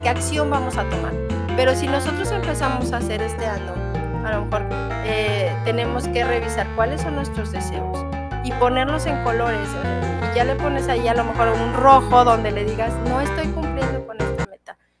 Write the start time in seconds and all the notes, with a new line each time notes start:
Already playing: F2 D3 E3 E4 E5
0.16 C3, high bongo, high conga, high timbale, maracas
0.35 D3 A3 A4 C5, high conga, maracas
0.54 F3, high bongo, high conga, high timbale, maracas
0.73 C2 G3 A3 A4 C5, high bongo, high conga, high timbale, maracas
0.92 E3 A3 E4 E5, high bongo, high conga, low conga, high timbale, maracas
1.10 C3 A3 A4 C5, high bongo, high conga, low conga, maracas
1.29 F2 E3, high bongo, low bongo, high conga, high timbale, maracas
1.48 F3 G3 F4 F5, high bongo, high conga, high timbale, maracas
1.67 F3 G#3 F4 F5, high bongo, high conga, maracas
1.86 C4, high conga, high timbale, maracas
2.05 F3 D4 F4 F5, high bongo, high conga, high timbale, maracas
2.24 A#1 A#3 A#4 D5, high bongo, high conga, maracas
2.43 G#3, high bongo, high conga, high timbale, maracas
2.62 A#3 C#4 A#4 D5, high bongo, high conga, high timbale, maracas
2.81 D#2, high bongo, low bongo, high conga, low timbale, maracas
3.00 G3 G4 G5, high bongo, high conga, low timbale, maracas
3.19 A3, cowbell, high conga, low agogo
3.38 G3 A#3 A#4 A#5, high conga
3.57 F3, cowbell, high conga, low agogo
3.75 A#1 G3 G4 G5, high conga
3.94 D#3, cowbell, high conga, low conga, low agogo
4.13 A#3 A#4 A#5, high conga, low conga
4.32 A1, cowbell, high conga, low timbale, low agogo
4.52 G3 G4 G5, cowbell, low agogo
4.70 G3 C#4 G4 G5, cowbell, high conga
4.89 A#3 E4 E5 E6, high conga, low agogo
5.08 A3, cowbell, high conga, low agogo
5.27 A2 G4 G5 G6, cowbell, high conga, low agogo
5.46 G3, cowbell, high conga, low agogo
5.65 E4 E5 E6, high conga
5.84 D2 C#4 C#5 C#6, cowbell, high conga, low timbale, low agogo
6.03 F3 F4 F5, cowbell, high conga, low agogo
6.22 C4, cowbell, high conga, low agogo
6.41 A3 A#3 A4 A5, high conga
6.60 A3, cowbell, high conga, low agogo
6.79 D2 F3 F4 F5, high conga
6.98 A3, cowbell, high conga, low conga, low agogo
7.18 A3 A4 A5, high conga, low conga
7.36 D#2, cowbell, high conga, low agogo
7.55 F#3 F#4 F#5, cowbell, high conga, low agogo
7.74 F#3 F#4 F#5, cowbell, high conga
7.94 C#4 C#5 C#6, high conga, low agogo
8.12 cowbell, high conga, low agogo
8.31 G#1 F#4 F#5 F#6, cowbell, high conga, low agogo
8.50 C4, cowbell, high conga, low agogo
8.69 D#3 D#4 D#5 D#6, high conga
8.88 A#1 F#3 C4 C5 C6, cowbell, high conga, low agogo
9.07 F3 A#3 F4 F5, cowbell, high conga, low agogo
9.26 A3, cowbell, high conga, low agogo, maracas
9.45 A3 D4 A4 A5, high conga, maracas
9.64 C#4, cowbell, high conga, low agogo, maracas
9.83 F2 F3 B3 F4 F5, high conga, maracas
10.02 C4, cowbell, high conga, low conga, low agogo, maracas
10.21 A3 A#3 A4 A5, high conga, low conga, maracas
10.40 B1 A3, cowbell, high conga, low timbale, low agogo, maracas
10.59 F3 G3 F4 F5, cowbell, low agogo, maracas
10.78 F3 F4 F5, cowbell, high conga, maracas
10.97 A2 B3 B4 B5, high conga, low agogo, maracas
11.16 D3, cowbell, high conga, low agogo, maracas
11.35 A#1 F3 F4 F5 F6, cowbell, high conga, low agogo, maracas
11.54 E3, cowbell, high conga, low agogo, maracas
11.73 A#3 A#4 A#5, high conga, maracas
11.91 A1 G#3 G#4 G#5, cowbell, high conga, low timbale, low agogo, maracas
12.10 D3 E3 E4 E5, cowbell, high conga, low agogo, maracas
12.29 C3, cowbell, high conga, low agogo, maracas
12.48 E2 G3 G4 G5, high conga, maracas
12.67 G2, cowbell, high conga, low agogo, maracas
12.86 C2 C3 E3 E4 E5, high conga, maracas
13.06 D3, cowbell, high conga, low conga, low agogo, maracas
13.25 G3 G4 G5, high conga, maracas
13.43 C2, cowbell, high conga, low timbale, low agogo, maracas
13.62 E3 E4 E5, cowbell, high conga, low agogo, maracas
13.81 C2 C3 G4 A#4 C5, cowbell, low conga, high timbale, maracas
14.19 C2 C3 G4 A#4 C5, cowbell, low conga, high timbale, maracas
14.38 C2 C3 G4 A#4 C5, cowbell, low conga, high timbale, maracas